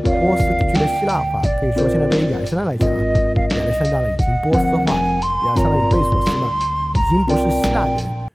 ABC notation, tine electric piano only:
X:1
M:4/4
L:1/16
Q:"Swing 16ths" 1/4=87
K:Eb
V:1 name="Tine electric piano"
[CFB_d=d]4- [CFB_d=d] z4 z [CFBc]4 z2 | [CFBe]4- [CFBe] z4 z [F,CB_g]4 z2 | [CFB_d=d]4- [CFB_d=d] z4 z [CFBd]4 z2 |]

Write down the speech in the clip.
波斯地区的希腊化，可以说现在对于亚历山大来讲啊，亚历山大呢已经波斯化了。亚历山大与贝索斯呢，已经不是希腊人